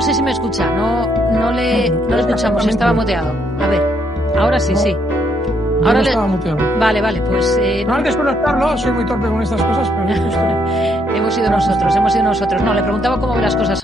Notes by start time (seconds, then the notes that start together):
Already playing: E1 E3 A3 C4 E4 G4 A4 C5 A5
0.22 A3 E4 A4
0.58 B1 B2 E3 F#3 B3 E4 F#4 E5
0.62 F#4
0.99 E5
1.16 A1
1.34 B1 B3 E4 F#4
1.75 B4
2.09 B1 B2 F#3 B3 D#4 F#4 D#5
2.47 F#1
2.84 A1 B3 D#4 A4
3.22 C2 B3 D#4 F#4
3.59 D2 D3 A3 D4 E4 F#4 A4 D5
3.98 D5
4.16 D2
4.34 D2 D4 E4 F#4
5.09 D3 A3 D4 E4 F#4 B4
5.47 A1 A4
5.84 D4 E4 A4
6.21 A3 E4 F#4
6.58 B1 B2 E3 F#3 B3 E4 F#4 B4
6.62 F#4
6.97 B4
7.15 A1
7.32 B1 B3 E4 F#4
8.07 E3 B3 E4 F#4 E5
8.46 F#1 F#5
8.83 B1 B3 E4 F#4
9.21 D2 B3 E4 F#4
9.58 E2 B2 E3 G3 B3 E4 G4 E5
9.98 E5
10.16 E2
10.33 E2 B3 E4 G4
11.07 E3 G3 B3 E4 A4
11.11 G4 G5
11.47 B1 G5
11.83 B3 E4 G4
12.21 E3 G3 E4 G4
12.58 B1 B2 D#3 F#3 B3 D#4 F4
12.62 F#4 D#5
13.01 D#5
13.16 A1
13.33 B1 D#3 B3 F#4
13.38 E5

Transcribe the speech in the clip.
sé si me escucha. No, no le, no le escuchamos. Estaba muteado. A ver, ahora sí, sí. Ahora no estaba muteado. Vale, vale, pues. Eh, no, antes de estarlo, soy muy torpe con estas cosas, pero es justo. hemos sido nosotros, hemos sido nosotros. No, le preguntaba cómo ve las cosas